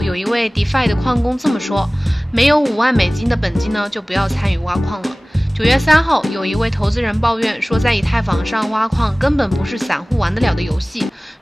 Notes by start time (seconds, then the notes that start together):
Already playing: D4 F#4 A4
0.27 snare, clap, closed hi-hat
0.56 G1, kick, closed hi-hat
0.71 closed hi-hat
0.85 A1 G3 D4 F#4 A4, kick, closed hi-hat
1.16 kick, closed hi-hat
1.32 closed hi-hat
1.45 G3 D4 F#4 A4, snare, clap, closed hi-hat
1.60 G3 D4 F#4 A4
1.76 A1, open hi-hat
1.92 F#1
2.06 E1, kick, closed hi-hat
2.36 E1, closed hi-hat
2.66 snare, clap, closed hi-hat
2.95 G1 G3 D4 F#4 A4, kick, closed hi-hat
3.11 closed hi-hat
3.26 A1, kick, closed hi-hat
3.55 G3 D4 F#4 B4, kick, closed hi-hat
3.71 closed hi-hat
3.85 closed hi-hat
4.15 A1, snare, open hi-hat
4.30 F#1, snare
4.45 E1, kick, closed hi-hat
4.75 E1 G3 D4 F#4 A4, closed hi-hat
5.05 snare, clap, closed hi-hat
5.34 G1, kick, closed hi-hat
5.49 closed hi-hat
5.64 A1 G3 D4 F#4 A4, kick, closed hi-hat
5.94 kick, closed hi-hat
6.09 closed hi-hat
6.24 G3 D4 F#4 A4, snare, clap, closed hi-hat
6.39 G3 D4 F#4 A4
6.54 A1, open hi-hat
6.69 F#1
6.83 E1, kick, closed hi-hat
7.14 E1, closed hi-hat
7.43 snare, clap, closed hi-hat
7.72 G1 G3 D4 F#4 A4, kick, closed hi-hat
7.88 closed hi-hat
8.03 A1, kick, closed hi-hat
8.32 G3 D4 F#4 B4, kick, closed hi-hat
8.48 closed hi-hat
8.62 snare, clap, closed hi-hat
8.92 A1, kick, open hi-hat
9.07 F#1
9.22 E1, kick, closed hi-hat
9.51 E1 G3 D4 F#4 A4, closed hi-hat
9.81 snare, clap, closed hi-hat
10.11 G1, kick, closed hi-hat
10.26 closed hi-hat
10.41 A1 G3 D4 F#4 A4, kick, closed hi-hat
10.71 kick, closed hi-hat
10.86 closed hi-hat
11.01 G3 D4 F#4 A4, snare, clap, closed hi-hat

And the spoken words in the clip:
有一位 DeFi 的矿工这么说：“没有五万美金的本金呢，就不要参与挖矿了。”九月三号，有一位投资人抱怨说，在以太坊上挖矿根本不是散户玩得了的游戏。